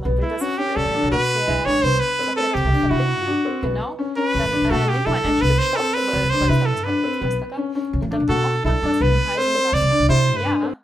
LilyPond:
<<
  \new Staff \with { instrumentName = "Trumpet" } { \time 5/4 \key b \phrygian \tempo 4 = 167 r8 e'8 fis'8 g'8 a'4 b'4. cis''8 | c''8 b'4 a'8 g'4 fis'2~ | fis'8 r4 b'4. a'8 g'8 a'4 | b'8 c''8 a'8 b'4 c''8 b'8 a'8 b'4~ |
b'8 r2 r8 a'4 a'4 | b'4 c''4 d''4 c''8. b'8 r8. | }
  \new Staff \with { instrumentName = "Grand piano" } { \time 5/4 \key b \phrygian b4 cis'8 cis'4 d'8 fis'4 e'8 d'8 | b4 c'8 c'4 d'8 e'4 d'8 c'8 | b4 cis'8 cis'4 d'8 fis'4 e'8 d'8 | b4 c'8 c'4 d'8 e'4 d'8 c'8 |
b4 cis'8 cis'4 d'8 fis'4 e'8 d'8 | b4 c'8 c'4 d'8 e'4 d'8 c'8 | }
  \new Staff \with { instrumentName = "Upright bass" } { \clef bass \time 5/4 \key b \phrygian b,,8 r4. b,,16 a,,8 b,,16 b,4 b,,16 r16 a,,8 | c,8 r4. c,16 c,16 r16 c,16 c8. g,8 r8. | b,,8 r4. b,,16 a,,8 b,,16 b,4 b,,16 r16 a,,8 | c,8 r4. c,16 c,16 r16 c,16 c8. g,8 r8. |
b,,8 r4. b,,16 a,,8 b,,16 b,4 b,,16 r16 g,8 | c,8 r4. c,16 c,16 r16 c,16 c8. g,8 r8. | }
>>